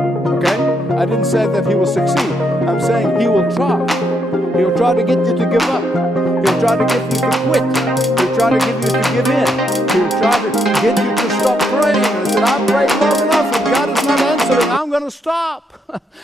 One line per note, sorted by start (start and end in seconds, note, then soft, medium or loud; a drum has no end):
0.00 0.22 C#3 medium
0.00 6.43 F3 medium
0.00 3.00 A#3 medium
0.00 0.23 C#4 medium
0.00 3.01 C#4 medium
0.00 0.23 F4 medium
0.00 0.09 F4 medium
0.00 6.43 G#4 medium
0.00 0.23 A#4 medium
0.00 3.01 C#5 medium
0.00 0.23 D#5 medium
0.16 0.22 G#4 medium
0.24 0.55 C#3 medium
0.24 0.55 C#4 medium
0.24 0.56 F4 medium
0.24 0.32 A#4 medium
0.24 0.56 A#4 medium
0.24 0.56 D#5 loud
0.37 0.41 C#5 medium
0.47 0.51 F4 loud
0.47 0.73 D#5 medium
0.47 clap medium
0.58 0.77 C#3 medium
0.58 0.77 C#4 medium
0.58 0.78 F4 medium
0.58 0.64 A#4 medium
0.58 0.78 A#4 medium
0.58 0.78 D#5 loud
0.68 0.75 A#4 loud
0.80 0.86 C#5 medium
0.89 1.08 C#3 medium
0.89 1.08 C#4 medium
0.89 0.94 F4 medium
0.89 1.09 F4 medium
0.89 1.09 A#4 medium
0.89 1.09 F5 loud
1.01 1.07 G#4 medium
1.10 1.29 C#3 medium
1.10 1.29 C#4 medium
1.10 1.30 F4 medium
1.10 1.18 A#4 medium
1.10 1.30 A#4 medium
1.10 1.37 C#5 medium
1.10 1.30 C#5 medium
1.23 1.27 C#5 medium
1.32 1.51 C#3 medium
1.32 1.52 C#4 medium
1.32 1.37 F4 loud
1.32 1.52 F4 medium
1.32 1.52 A#4 medium
1.32 1.52 D#5 medium
1.44 1.50 A#4 loud
1.44 1.61 C#5 medium
1.54 1.61 A#4 loud
1.65 1.94 C#3 medium
1.65 1.94 C#4 medium
1.65 1.94 F4 medium
1.65 1.95 A#4 medium
1.65 1.71 C#5 medium
1.65 1.91 C#5 medium
1.65 1.95 D#5 medium
1.75 1.80 F4 medium
1.87 1.93 G#4 medium
1.96 2.27 C#3 medium
1.96 2.27 C#4 medium
1.96 2.27 F4 medium
1.96 2.04 A#4 medium
1.96 2.27 A#4 medium
1.96 2.28 D#5 loud
1.96 2.14 F5 medium
2.09 2.12 C#5 medium
2.18 2.23 F4 loud
2.18 clap medium
2.29 2.48 C#3 medium
2.29 2.49 C#4 medium
2.29 2.49 F4 medium
2.29 2.36 A#4 loud
2.29 2.49 A#4 medium
2.29 2.49 D#5 medium
2.40 2.47 A#4 medium
2.40 2.65 D#5 medium
2.51 2.57 C#5 medium
2.60 2.80 C#3 medium
2.60 2.80 C#4 medium
2.60 2.66 F4 medium
2.60 2.80 F4 medium
2.60 2.80 A#4 medium
2.60 2.81 F5 medium
2.73 2.79 G#4 medium
2.73 2.98 F5 loud
2.82 3.01 C#3 medium
2.82 3.01 C#4 medium
2.82 3.01 F4 medium
2.82 2.90 A#4 medium
2.82 3.01 A#4 medium
2.82 3.02 C#5 medium
2.94 2.98 C#5 medium
3.03 3.23 F3 medium
3.03 3.23 C4 medium
3.03 6.43 C4 medium
3.03 6.43 D#4 medium
3.03 3.09 D#4 loud
3.03 3.23 G4 medium
3.03 3.24 G#4 medium
3.03 6.43 C5 medium
3.03 3.21 D#5 medium
3.03 3.24 D#5 medium
3.15 3.21 G#4 loud
3.25 3.32 G#4 medium
3.25 3.51 D#5 medium
3.36 3.65 F3 medium
3.36 3.66 C4 medium
3.36 3.66 G4 medium
3.36 3.66 G#4 medium
3.36 3.43 C5 medium
3.36 3.66 D#5 medium
3.47 3.52 D#4 medium
3.58 3.64 F4 medium
3.67 3.98 F3 medium
3.67 3.98 C4 medium
3.67 3.99 G4 medium
3.67 3.75 G#4 medium
3.67 3.99 G#4 medium
3.67 3.99 G5 loud
3.80 3.84 C5 medium
3.90 3.94 D#4 loud
3.90 4.15 C5 medium
3.90 clap medium
4.00 4.20 F3 medium
4.00 4.20 C4 medium
4.00 4.20 G4 medium
4.00 4.07 G#4 loud
4.00 4.21 G#4 medium
4.00 4.21 D#5 medium
4.11 4.18 G#4 loud
4.23 4.29 C5 medium
4.32 4.51 F3 medium
4.32 4.52 C4 medium
4.32 4.37 D#4 medium
4.32 4.52 G4 medium
4.32 4.52 G#4 medium
4.32 4.52 F5 loud
4.44 4.50 F4 medium
4.53 4.72 F3 medium
4.53 4.72 C4 medium
4.53 4.73 G4 medium
4.53 4.61 G#4 medium
4.53 4.73 G#4 medium
4.53 4.80 C5 medium
4.53 4.73 C5 loud
4.66 4.70 C5 medium
4.75 4.94 F3 medium
4.75 4.95 C4 medium
4.75 4.80 D#4 loud
4.75 4.95 G4 medium
4.75 4.95 G#4 medium
4.75 4.95 D#5 medium
4.87 4.93 G#4 loud
4.87 5.03 C5 medium
4.97 5.04 G#4 loud
5.08 5.37 F3 medium
5.08 5.37 C4 medium
5.08 5.37 G4 medium
5.08 5.38 G#4 medium
5.08 5.33 C5 medium
5.08 5.14 C5 medium
5.08 5.38 D#5 medium
5.18 5.23 D#4 medium
5.30 5.36 F4 medium
5.39 5.69 F3 medium
5.39 5.70 C4 medium
5.39 5.70 G4 medium
5.39 5.47 G#4 medium
5.39 5.70 G#4 medium
5.39 5.57 D#5 medium
5.39 5.70 G5 loud
5.51 5.55 C5 medium
5.61 5.66 D#4 loud
5.61 clap medium
5.72 5.91 F3 medium
5.72 5.92 C4 medium
5.72 5.92 G4 medium
5.72 5.79 G#4 medium
5.72 5.92 G#4 medium
5.72 5.92 D#5 medium
5.82 5.90 D#4 medium
5.82 6.08 C5 loud
5.93 6.12 F3 loud
5.93 6.13 C4 medium
5.93 6.00 D#4 medium
5.93 6.13 G4 medium
5.93 6.13 G#4 medium
5.93 6.13 F5 loud
6.04 6.07 F5 medium
6.15 6.23 F3 medium
6.15 6.23 C4 medium
6.15 6.23 G4 medium
6.15 6.23 G#4 medium
6.15 6.41 C5 loud
6.15 6.20 C5 medium
6.15 6.24 D#5 loud
6.24 6.44 F3 medium
6.24 6.44 C4 medium
6.24 6.28 F4 medium
6.24 6.44 G4 medium
6.24 6.45 G#4 medium
6.24 6.45 D#5 medium
6.37 6.41 G#5 medium
6.46 6.66 C3 medium
6.46 9.65 A#3 medium
6.46 6.66 C4 medium
6.46 9.65 C4 medium
6.46 6.77 C4 medium
6.46 13.29 D#4 medium
6.46 6.66 G4 medium
6.46 9.65 G4 medium
6.46 6.66 A#4 medium
6.46 11.36 C5 medium
6.46 6.77 C5 medium
6.46 6.64 D#5 loud
6.46 6.77 D#5 medium
6.46 6.67 D#5 medium
6.46 6.77 G5 medium
6.46 6.77 A#5 medium
6.46 clap soft
6.46 closed hi-hat medium
6.68 6.94 D#5 medium
6.68 closed hi-hat medium
6.79 7.08 C3 medium
6.79 7.09 C4 medium
6.79 7.20 C4 medium
6.79 7.09 G4 medium
6.79 7.09 A#4 medium
6.79 7.20 C5 medium
6.79 7.20 D#5 medium
6.79 7.09 D#5 medium
6.79 7.20 G5 medium
6.79 7.20 C6 medium
6.90 clap soft
6.90 closed hi-hat medium
7.10 7.41 C3 medium
7.10 7.41 C4 medium
7.10 7.41 G4 medium
7.10 7.42 A#4 medium
7.10 7.42 G5 loud
7.10 closed hi-hat soft
7.15 closed hi-hat medium
7.18 closed hi-hat medium
7.23 7.33 C4 medium
7.23 7.33 C5 medium
7.23 7.33 D#5 medium
7.23 7.33 G5 medium
7.23 7.33 C6 medium
7.32 7.58 C5 medium
7.32 clap soft
7.32 closed hi-hat medium
7.43 7.63 C3 medium
7.43 7.63 C4 medium
7.43 7.63 G4 medium
7.43 7.63 A#4 medium
7.43 7.64 D#5 loud
7.54 7.84 C4 medium
7.54 7.84 C5 medium
7.54 7.84 D#5 medium
7.54 7.84 G5 medium
7.54 7.84 A#5 medium
7.54 closed hi-hat medium
7.74 7.94 C3 medium
7.74 7.94 C4 medium
7.74 7.94 G4 medium
7.74 7.95 A#4 medium
7.74 7.95 F5 loud
7.74 clap soft
7.74 closed hi-hat medium
7.87 7.97 C4 medium
7.87 7.97 C5 medium
7.87 7.97 D#5 medium
7.87 7.97 G5 medium
7.87 7.97 A#5 loud
7.96 8.15 C3 medium
7.96 8.15 C4 medium
7.96 8.15 G4 medium
7.96 8.16 A#4 medium
7.96 8.23 C5 medium
7.96 8.16 C5 medium
7.96 closed hi-hat soft
8.01 closed hi-hat medium
8.04 closed hi-hat medium
8.17 8.37 C3 medium
8.17 8.37 C4 medium
8.17 8.49 C4 medium
8.17 8.38 G4 medium
8.17 8.38 A#4 medium
8.17 8.49 C5 medium
8.17 8.49 D#5 medium
8.17 8.38 D#5 medium
8.17 8.49 G5 medium
8.17 8.48 A#5 medium
8.17 clap medium
8.17 closed hi-hat medium
8.30 8.46 C5 medium
8.40 closed hi-hat medium
8.50 8.80 C3 medium
8.50 8.80 C4 medium
8.50 8.91 C4 medium
8.50 8.80 G4 medium
8.50 8.81 A#4 medium
8.50 8.91 C5 medium
8.50 8.76 C5 loud
8.50 8.91 D#5 medium
8.50 8.81 D#5 medium
8.50 8.91 G5 medium
8.50 8.91 C6 medium
8.61 clap medium
8.61 closed hi-hat medium
8.82 9.12 C3 medium
8.82 9.13 C4 medium
8.82 9.13 G4 medium
8.82 9.13 A#4 medium
8.82 9.00 D#5 medium
8.82 9.13 G5 loud
8.82 closed hi-hat soft
8.86 closed hi-hat medium
8.90 closed hi-hat medium
8.94 9.04 C4 medium
8.94 9.04 C5 medium
8.94 9.04 D#5 medium
8.94 9.04 G5 medium
8.94 9.04 C6 loud
9.04 clap medium
9.04 closed hi-hat medium
9.15 9.34 C3 medium
9.15 9.34 C4 medium
9.15 9.35 G4 medium
9.15 9.35 A#4 medium
9.15 9.35 D#5 loud
9.25 9.56 C4 medium
9.25 9.60 C5 medium
9.25 9.56 C5 medium
9.25 9.56 D#5 medium
9.25 9.56 G5 medium
9.25 9.56 A#5 medium
9.25 closed hi-hat medium
9.46 9.65 C3 medium
9.46 9.66 C4 medium
9.46 9.66 G4 medium
9.46 9.66 A#4 medium
9.46 9.66 F5 medium
9.46 clap medium
9.46 closed hi-hat medium
9.58 9.67 C4 medium
9.58 9.67 C5 medium
9.58 9.83 D#5 loud
9.58 9.67 D#5 medium
9.58 9.67 G5 medium
9.58 9.67 A#5 medium
9.67 9.86 G#3 medium
9.67 13.29 G#3 medium
9.67 13.29 C4 medium
9.67 9.86 D#4 medium
9.67 9.87 G4 medium
9.67 9.87 A#4 medium
9.67 9.87 C5 medium
9.67 13.29 G5 medium
9.67 closed hi-hat soft
9.72 closed hi-hat medium
9.75 closed hi-hat medium
9.89 10.08 G#3 medium
9.89 10.20 G#3 medium
9.89 10.09 D#4 medium
9.89 10.09 G4 medium
9.89 10.20 G#4 medium
9.89 10.09 A#4 medium
9.89 10.20 C5 medium
9.89 10.09 C5 medium
9.89 10.07 G5 medium
9.89 10.20 G5 medium
9.89 10.20 A#5 medium
9.89 clap medium
9.89 closed hi-hat medium
10.11 10.37 G5 medium
10.11 closed hi-hat medium
10.22 10.51 G#3 medium
10.22 10.63 G#3 medium
10.22 10.51 D#4 medium
10.22 10.52 G4 medium
10.22 10.63 G#4 medium
10.22 10.52 A#4 medium
10.22 10.63 C5 medium
10.22 10.52 C5 medium
10.22 10.63 G5 medium
10.22 10.63 C6 medium
10.32 clap medium
10.32 closed hi-hat medium
10.53 10.84 G#3 medium
10.53 10.84 D#4 medium
10.53 10.84 G4 medium
10.53 10.84 A#4 medium
10.53 10.85 F5 loud
10.53 closed hi-hat soft
10.58 closed hi-hat medium
10.61 closed hi-hat medium
10.66 10.76 G#3 medium
10.66 10.76 G#4 medium
10.66 10.76 C5 medium
10.66 10.76 G5 medium
10.66 10.76 C6 loud
10.75 11.01 F5 medium
10.75 clap medium
10.75 closed hi-hat medium
10.86 11.05 G#3 medium
10.86 11.06 D#4 medium
10.86 11.06 G4 medium
10.86 11.06 A#4 medium
10.86 11.06 C5 loud
10.97 11.27 G#3 medium
10.97 11.27 G#4 medium
10.97 11.27 C5 medium
10.97 11.27 G5 medium
10.97 11.27 A#5 medium
10.97 closed hi-hat medium
11.17 11.37 G#3 medium
11.17 11.37 D#4 medium
11.17 11.37 G4 medium
11.17 11.38 A#4 medium
11.17 11.38 D#5 loud
11.17 clap medium
11.17 closed hi-hat medium
11.30 11.40 G#3 medium
11.30 11.40 G#4 medium
11.30 11.40 C5 medium
11.30 11.40 G5 medium
11.30 11.40 A#5 loud
11.39 11.58 G#3 medium
11.39 11.58 D#4 medium
11.39 11.58 G4 medium
11.39 13.31 A#4 medium
11.39 11.58 A#4 medium
11.39 11.59 C5 loud
11.39 11.65 D#5 medium
11.39 closed hi-hat soft
11.43 closed hi-hat medium
11.47 closed hi-hat medium
11.60 11.80 G#3 medium
11.60 11.91 G#3 medium
11.60 11.80 D#4 medium
11.60 11.80 G4 medium
11.60 11.91 G#4 medium
11.60 11.81 A#4 medium
11.60 11.91 C5 medium
11.60 11.81 C5 medium
11.60 11.91 G5 medium
11.60 11.91 A#5 medium
11.60 clap medium
11.60 closed hi-hat medium
11.73 11.89 D#5 medium
11.82 closed hi-hat medium
11.93 12.23 G#3 medium
11.93 12.34 G#3 medium
11.93 12.23 D#4 medium
11.93 12.23 G4 medium
11.93 12.34 G#4 medium
11.93 12.23 A#4 medium
11.93 12.34 C5 medium
11.93 12.23 C5 medium
11.93 12.19 D#5 loud
11.93 12.34 G5 medium
11.93 12.34 C6 medium
12.04 clap medium
12.04 closed hi-hat medium
12.24 12.55 G#3 medium
12.24 12.55 D#4 medium
12.24 12.56 G4 medium
12.24 12.56 A#4 medium
12.24 12.56 F5 loud
12.24 12.43 G5 medium
12.24 closed hi-hat soft
12.29 closed hi-hat medium
12.32 closed hi-hat medium
12.37 12.47 G#3 medium
12.37 12.47 G#4 medium
12.37 12.47 C5 medium
12.37 12.47 G5 medium
12.37 12.47 C6 loud
12.47 clap medium
12.47 closed hi-hat medium
12.57 12.77 G#3 medium
12.57 12.77 D#4 medium
12.57 12.77 G4 medium
12.57 12.78 A#4 medium
12.57 12.78 C5 loud
12.68 12.99 G#3 medium
12.68 12.99 G#4 medium
12.68 12.99 C5 medium
12.68 12.94 F5 loud
12.68 12.99 G5 medium
12.68 12.99 A#5 medium
12.68 closed hi-hat medium
12.79 12.98 G#3 loud
12.79 12.98 D#4 medium
12.79 12.98 G4 medium
12.79 12.99 A#4 medium
12.79 12.99 D#5 loud
12.89 clap medium
12.89 closed hi-hat medium
13.00 13.08 G#3 medium
13.00 13.12 G#3 medium
13.00 13.08 D#4 medium
13.00 13.09 G4 medium
13.00 13.12 G#4 medium
13.00 13.09 A#4 medium
13.00 13.12 C5 medium
13.00 13.09 C5 loud
13.00 13.32 D#5 loud
13.00 13.12 G5 medium
13.00 13.12 A#5 medium
13.10 13.30 G#3 medium
13.10 13.30 D#4 medium
13.10 13.30 G4 medium
13.10 13.30 A#4 medium
13.10 13.31 C5 medium
13.10 closed hi-hat soft
13.15 closed hi-hat medium
13.18 closed hi-hat medium
13.32 14.77 F3 medium
13.32 14.77 A#3 medium
13.32 14.77 C#4 medium
13.32 13.63 C#4 medium
13.32 13.37 F4 medium
13.32 13.63 G#4 medium
13.32 14.77 G#4 medium
13.32 14.77 C#5 medium
13.32 13.63 D#5 medium
13.32 13.50 F5 medium
13.32 13.63 F5 medium
13.32 13.63 A#5 medium
13.32 clap medium
13.32 closed hi-hat medium
13.32 riser medium
13.44 13.50 G#4 medium
13.54 13.61 A#4 medium
13.54 13.80 F5 medium
13.54 clap medium
13.54 closed hi-hat medium
13.66 14.06 C#4 medium
13.66 14.06 G#4 medium
13.66 13.72 C#5 medium
13.66 14.06 D#5 medium
13.66 14.06 F5 medium
13.66 14.06 C#6 medium
13.75 13.80 F4 medium
13.75 clap medium
13.75 closed hi-hat medium
13.87 13.93 G#4 medium
13.97 14.04 A#4 medium
13.97 clap medium
13.97 closed hi-hat medium
13.97 open hi-hat medium
14.04 closed hi-hat medium
14.08 14.17 C#4 medium
14.08 14.17 G#4 medium
14.08 14.12 C#5 medium
14.08 14.17 D#5 medium
14.08 14.17 F5 medium
14.08 14.17 C#6 loud
14.18 14.49 C#4 medium
14.18 14.23 F4 medium
14.18 14.49 G#4 medium
14.18 14.49 D#5 medium
14.18 14.36 F5 medium
14.18 14.49 F5 medium
14.18 14.49 A#5 medium
14.18 clap medium
14.18 closed hi-hat medium
14.30 14.36 G#4 medium
14.39 14.47 A#4 medium
14.39 14.65 F5 medium
14.39 clap medium
14.39 closed hi-hat medium
14.51 14.77 C#4 medium
14.51 14.77 G#4 medium
14.51 14.57 C#5 medium
14.51 14.77 D#5 medium
14.51 14.77 F5 medium
14.51 14.77 C#6 medium
14.61 14.66 F4 medium
14.61 clap medium
14.61 closed hi-hat medium
14.73 14.77 G#4 medium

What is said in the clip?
Okay? I didn't say that he will succeed. I'm saying he will try. He will try to get you to give up. He will try to get you to quit. He will try to get you to give in. He will try to get you to stop praying. And I said, I prayed long enough and God is not answering. I'm going to stop.